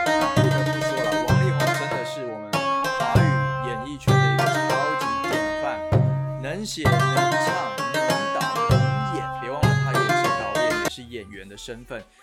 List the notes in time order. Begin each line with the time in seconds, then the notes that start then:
0.06 D#4
0.21 C#4
0.36 D#4, darbuka dum, frame drum
0.44 D#4
0.51 D#4
0.58 D#4
0.66 D#4
0.73 D#4
0.81 D#4
0.89 D#4
0.97 D#4
1.04 D#4
1.12 D#4
1.28 C4, darbuka dum, frame drum
1.60 D#4, darbuka tek, frame drum
1.67 F4
1.74 D#4
1.91 darbuka tek, frame drum
2.53 C#4, darbuka tek, frame drum
2.84 C4
3.00 A#3
3.15 C4, frame drum, darbuka dum
4.08 G4, darbuka dum, frame drum
4.39 F4 G4, darbuka tek, frame drum
4.46 F4
4.54 D#4
4.69 C4, darbuka tek, frame drum
5.01 C#4
5.24 F4
5.31 D#4, darbuka tek, frame drum
5.92 darbuka dum, frame drum
6.85 G4, darbuka dum, frame drum
6.92 F4
6.99 G4
7.15 F4, darbuka tek, frame drum
7.32 D#4
7.47 C4, darbuka tek, frame drum
7.78 C#4
7.94 D#4
8.08 C#4, darbuka tek, frame drum
8.41 C4
8.56 A#3
8.70 C4, darbuka dum, frame drum
9.63 G#4, frame drum, darbuka dum
9.94 G4, darbuka tek, frame drum
10.09 F4
10.24 C#4, darbuka tek, frame drum
10.55 D#4
10.70 F4
10.85 D#4